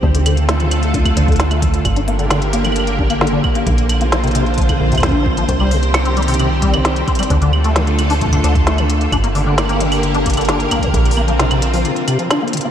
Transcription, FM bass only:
X:1
M:4/4
L:1/8
Q:1/4=132
K:Dphr
V:1 name="FM bass" clef=bass
D,,4- D,, D,,3 | G,,,6- G,,, z | B,,,4- B,,, B,,,3 | C,,6- C,, z |
D,,4- D,, D,,3 | G,,,6- G,,, z | B,,,4 z4 |]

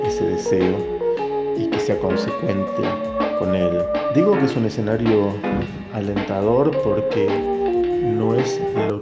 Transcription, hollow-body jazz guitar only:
X:1
M:4/4
L:1/8
Q:"Swing" 1/4=108
K:Cm
V:1 name="Hollow-body jazz guitar"
z6 z [A,^CD] | z6 z [D,CF=A] | z3 [G,_CFA] z4 | z6 z [F,=A,E_A] |]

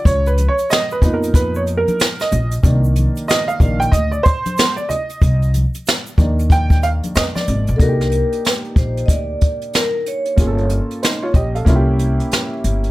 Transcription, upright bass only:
X:1
M:4/4
L:1/16
Q:"Swing 16ths" 1/4=93
K:Cm
V:1 name="Upright bass" clef=bass
_D,,3 z3 F,,4- F,, z3 B,,,2 | C,,3 z3 B,,,2 D,,2 z6 | C,,3 z3 E,,4- E,, z F,, z A,,, B,,, | C,,3 z3 B,,,2 D,,2 z6 |
G,,,3 z3 B,,,2 C,,4 z2 G,,,2 |]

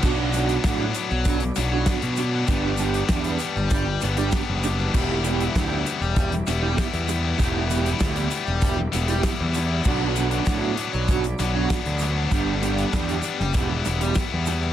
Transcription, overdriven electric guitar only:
X:1
M:4/4
L:1/16
Q:1/4=98
K:Em
V:1 name="Overdriven electric guitar"
[F,B,DF] z [F,B,DF] z [F,B,DF] z3 [F,B,DF] z2 [F,B,DF] z4 | [G,B,DG] z [G,B,DG] z [G,B,DG] z3 [G,B,DG] z2 [G,B,DG] z4 | [E,B,EG] z [E,B,EG] z [E,B,EG] z3 [E,B,EG] z2 [E,B,EG] z4 | [E,B,EG] z [E,B,EG] z [E,B,EG] z3 [E,B,EG] z2 [E,B,EG] z4 |
[F,B,DF] z [F,B,DF] z [F,B,DF] z3 [F,B,DF] z2 [F,B,DF] z4 | [G,B,DG] z [G,B,DG] z [G,B,DG] z3 [E,B,EG] z2 [E,B,EG] z4 |]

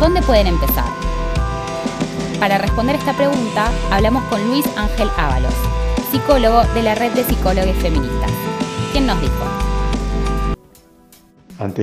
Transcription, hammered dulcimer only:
X:1
M:4/4
L:1/16
Q:1/4=91
K:Am
V:1 name="Hammered dulcimer"
c2 c3 B3 G3 z4 z | c3 B4 c2 B3 z2 G2 | B2 B3 A3 E3 z4 z | B3 A4 B2 G3 z2 G2 |]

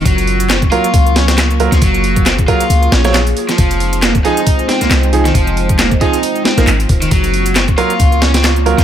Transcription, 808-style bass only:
X:1
M:4/4
L:1/16
Q:"Swing 16ths" 1/4=136
K:Gblyd
V:1 name="808-style bass" clef=bass
G,,,6 z2 D,,6- D,, D,, | G,,,6 z2 D,,2 B,,,4 z2 | F,,,6 z4 z C,, C,,4 | F,,,6 z4 z B,,, A,,,2 E,,,2 |
G,,,6 z2 D,,6- D,, D,, |]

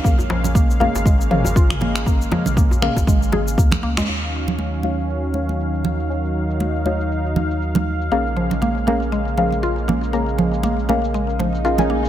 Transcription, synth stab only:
X:1
M:4/4
L:1/16
Q:"Swing 16ths" 1/4=119
K:Bbm
V:1 name="Synth stab"
[DABf]6 [DABf] z3 [DABf]6 | [DABb]6 [DABf]8- [DABf]2 | [EGdf]6 [EGdf] z3 [EGdf]6 | [EGda]6 [EGdf]8- [EGdf]2 |
[DABf]6 [DABf] z3 [DABf]6 | [DABb]6 [DABf]6 [DABf] [DABa]3 |]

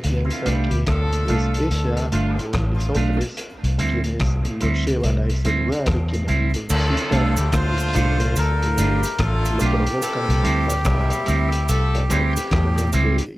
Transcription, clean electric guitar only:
X:1
M:4/4
L:1/8
Q:"Swing 16ths" 1/4=72
K:Dm
V:1 name="Clean electric guitar"
z [A,DF] z [A,DF] z [A,DF] z [A,DF] | z [G,CE] z [G,CE] z [G,CE] z [G,CE] | z [A,DF] z [A,DF] z [A,DF] z [A,DF] | z [G,CE] z [G,CE] z [G,CE] z [G,CE] |]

